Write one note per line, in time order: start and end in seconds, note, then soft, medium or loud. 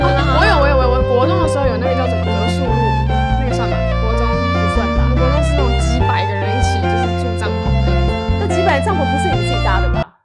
0.00 0.95 C2 medium
0.00 0.11 F3 medium
0.00 0.11 F4 medium
0.00 0.11 A#4 medium
0.00 0.20 G5 loud
0.18 0.35 E3 medium
0.18 0.36 E4 medium
0.18 0.36 E5 medium
0.18 0.40 F5 loud
0.39 0.73 E3 medium
0.39 0.73 E4 medium
0.39 0.61 E5 loud
0.39 0.74 E5 medium
0.59 1.84 C5 loud
0.81 1.15 G3 medium
0.81 1.15 G4 medium
0.81 1.15 C5 medium
1.01 1.40 G2 loud
1.22 1.39 E3 medium
1.22 1.39 E4 medium
1.22 1.40 E5 medium
1.42 1.62 G2 medium
1.42 1.77 G3 medium
1.42 1.77 G4 medium
1.42 1.78 C5 medium
1.63 2.61 F2 medium
1.84 2.19 F3 medium
1.84 2.19 F4 medium
1.84 2.07 D5 medium
1.84 2.19 F5 medium
2.05 2.25 E5 medium
2.26 2.43 A3 medium
2.26 2.43 A4 medium
2.26 2.44 C5 medium
2.26 2.65 F5 medium
2.47 2.64 F3 medium
2.47 2.64 F4 medium
2.47 2.64 F5 medium
2.67 3.26 C2 loud
2.67 3.02 A3 medium
2.67 3.02 A4 medium
2.67 3.02 C5 medium
2.67 3.06 A5 loud
3.09 3.43 A3 medium
3.09 3.43 A4 medium
3.09 3.43 C5 medium
3.09 3.48 G5 loud
3.30 4.27 A#1 medium
3.50 3.68 F3 medium
3.50 3.68 F4 medium
3.50 3.73 F5 medium
3.50 3.68 F5 medium
3.71 4.05 F3 medium
3.71 4.05 F4 medium
3.71 3.93 E5 loud
3.71 4.06 F5 medium
3.92 5.16 D5 loud
4.13 4.47 A#3 medium
4.13 4.47 A#4 medium
4.13 4.47 D5 medium
4.33 4.72 F2 loud
4.54 4.71 F3 medium
4.54 4.72 F4 medium
4.54 4.72 F5 medium
4.75 4.94 D2 medium
4.75 5.09 A#3 medium
4.75 5.09 A#4 medium
4.75 5.10 D5 medium
4.96 5.94 C2 loud
5.16 5.51 E3 medium
5.16 5.51 E4 medium
5.16 5.39 D5 medium
5.16 5.51 E5 medium
5.37 5.60 E5 loud
5.58 5.75 G3 medium
5.58 5.75 G4 medium
5.58 5.75 A#4 medium
5.58 6.00 F5 medium
5.79 5.96 E3 medium
5.79 5.96 E4 medium
5.79 5.96 E5 medium
5.99 6.58 G2 loud
5.99 6.34 G3 medium
5.99 6.34 G4 medium
5.99 6.34 A#4 medium
5.99 6.35 A5 loud
6.35 6.43 A5 medium
6.41 6.75 G3 medium
6.41 6.76 G4 medium
6.41 6.76 A#4 medium
6.41 6.82 G5 loud
6.61 7.60 F2 medium
6.83 7.00 F3 medium
6.83 7.00 F4 medium
6.83 7.00 F5 medium
6.83 7.05 G5 medium
7.03 7.38 F3 medium
7.03 7.38 F4 medium
7.03 7.24 F5 medium
7.03 7.38 F5 medium
7.24 8.45 F5 medium
7.45 7.79 A3 medium
7.45 7.79 A4 medium
7.45 7.80 C5 medium
7.66 8.04 C2 loud
7.87 8.04 F3 medium
7.87 8.04 F4 medium
7.87 8.04 F5 medium
8.07 8.27 E2 medium
8.07 8.42 A3 medium
8.07 8.42 A4 medium
8.07 8.42 C5 medium
8.28 9.26 F2 medium
8.49 8.66 F3 medium
8.49 8.66 F4 medium
8.49 8.88 E5 loud
8.49 8.67 F5 medium
8.91 9.25 A3 medium
8.91 9.25 A4 medium
8.91 9.35 G5 loud
8.91 9.25 A5 medium
9.32 9.90 A#1 loud
9.32 9.49 F3 medium
9.32 9.49 F4 medium
9.32 9.49 F5 medium
9.32 9.74 F5 loud
9.53 9.70 D4 medium
9.53 9.70 D5 medium
9.53 9.70 D6 medium
9.74 10.03 F4 medium
9.74 10.03 F5 medium
9.74 10.03 F6 medium
9.94 10.03 D2 loud
9.94 10.03 E5 loud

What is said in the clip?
我有，我有，我我国中的时候有那个叫什么格数露营，那个算吗？国中不算吧？我们国中是那种几百个人一起，就是住帐篷那样子的。那几百个帐篷不是你们自己搭的吧？